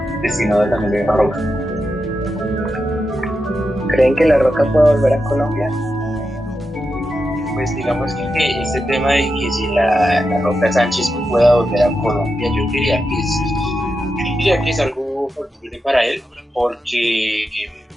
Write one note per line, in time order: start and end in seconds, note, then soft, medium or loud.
0.00 0.14 E4 medium
0.00 0.14 C#5 medium
0.00 0.14 E5 medium
0.11 0.26 G1 medium
0.11 0.26 G2 medium
0.28 0.51 B1 medium
0.28 0.51 B2 medium
0.28 0.44 D4 medium
0.28 0.51 B4 medium
0.28 0.98 D5 medium
0.46 0.62 C#4 medium
0.64 0.86 A1 medium
0.64 0.86 A2 medium
0.64 0.86 B3 medium
0.64 0.86 C#5 medium
1.00 1.22 G1 medium
1.00 1.22 G2 medium
1.00 1.15 A3 medium
1.00 1.22 D5 medium
1.17 1.33 G3 medium
1.35 1.57 F#1 medium
1.35 1.57 F#2 medium
1.35 1.57 A3 medium
1.35 2.26 A4 medium
1.35 2.26 C#5 medium
1.70 1.92 B1 medium
1.70 1.92 B2 medium
1.70 1.92 E3 medium
2.05 2.27 A1 medium
2.05 2.27 A2 medium
2.05 2.21 F#3 medium
2.23 2.38 G3 medium
2.40 2.62 C#2 medium
2.40 2.62 C#3 medium
2.40 2.62 A3 medium
2.40 2.73 A4 medium
2.40 2.56 C#5 loud
2.58 2.73 B4 medium
2.75 2.97 D2 medium
2.75 2.97 D3 medium
2.75 2.97 B3 medium
2.75 2.97 A4 medium
3.10 3.32 C#2 medium
3.10 3.32 C#3 medium
3.10 3.32 A3 medium
3.10 3.26 G4 medium
3.28 3.43 F#4 medium
3.46 3.68 B1 medium
3.46 3.68 B2 medium
3.46 4.39 G3 medium
3.46 3.68 G4 medium
3.46 4.39 B4 medium
3.82 4.04 A1 medium
3.82 4.04 A2 medium
3.82 4.04 D4 medium
4.17 4.40 G1 medium
4.17 4.40 G2 medium
4.17 4.33 E4 medium
4.36 4.52 F#4 medium
4.54 6.13 A1 medium
4.54 6.13 A2 medium
4.54 5.02 A3 medium
4.54 6.13 E4 medium
4.54 6.13 C#5 medium
5.10 5.25 B3 medium
5.27 5.43 C#4 medium
5.47 5.62 D4 medium
5.65 5.81 C#4 medium
5.84 6.00 B3 medium
6.02 6.18 A3 medium
6.20 6.36 G3 medium
6.39 6.54 F#3 medium
6.57 6.72 E3 medium
6.76 6.98 F#1 medium
6.76 6.98 F#2 medium
6.76 6.91 D3 medium
6.76 7.46 D4 medium
6.76 6.98 F#5 medium
6.93 7.09 F#4 medium
7.11 7.34 G1 medium
7.11 7.34 G2 medium
7.11 7.34 E4 medium
7.11 7.34 E5 medium
7.48 7.70 A1 medium
7.48 7.70 A2 medium
7.48 7.63 D4 medium
7.48 7.70 F#5 medium
7.66 7.81 C#4 medium
7.84 8.06 B1 medium
7.84 8.06 B2 medium
7.84 8.06 D4 medium
7.84 8.75 B4 medium
7.84 8.75 G5 medium
8.20 8.42 E2 medium
8.20 8.42 E3 medium
8.20 8.42 G3 medium
8.55 8.76 D2 medium
8.55 8.76 D3 medium
8.55 8.70 A3 medium
8.72 8.87 B3 medium
8.90 9.80 C#2 medium
8.90 9.80 C#3 medium
8.90 9.50 C#4 loud
8.90 10.70 A4 medium
8.90 9.35 A5 medium
9.42 9.57 B5 medium
9.60 9.81 E4 medium
9.60 9.75 A5 medium
9.77 9.92 G5 medium
9.94 10.84 F#2 medium
9.94 10.84 F#3 medium
9.94 10.84 D4 medium
9.94 10.09 F#5 medium
10.12 10.27 E5 medium
10.30 10.44 F#5 medium
10.47 10.62 G5 medium
10.65 10.79 A5 medium
10.82 10.97 B5 medium
10.99 11.14 E2 medium
10.99 11.14 E3 medium
10.99 11.21 C#4 medium
10.99 11.90 A5 medium
11.17 11.32 C#2 medium
11.17 11.32 C#3 medium
11.34 11.56 B1 medium
11.34 11.56 B2 loud
11.34 11.56 B3 medium
11.70 11.85 A1 medium
11.70 11.85 A2 medium
11.70 11.92 C#4 medium
11.87 12.02 G#1 medium
11.87 12.02 G#2 medium
12.05 12.27 A1 medium
12.05 12.27 A2 medium
12.05 12.96 D4 medium
12.05 12.27 F#5 medium
12.40 12.63 D1 medium
12.40 12.62 D2 loud
12.40 12.62 B5 medium
12.75 12.91 E1 medium
12.75 12.91 E2 medium
12.75 12.97 A5 medium
12.93 13.08 F#1 loud
12.93 13.08 F#2 medium
13.11 13.72 G#1 loud
13.11 13.72 G#2 loud
13.11 13.57 E4 medium
13.11 14.02 G#5 medium
13.65 13.80 F#4 medium
13.82 14.04 B1 loud
13.82 14.04 B2 medium
13.82 13.97 E4 medium
14.00 14.15 D4 medium
14.18 14.89 A1 loud
14.18 14.89 A2 loud
14.18 14.33 C#4 medium
14.18 14.39 F#5 medium
14.35 14.50 B3 medium
14.53 14.68 C#4 medium
14.53 14.75 E5 medium
14.71 14.86 D4 medium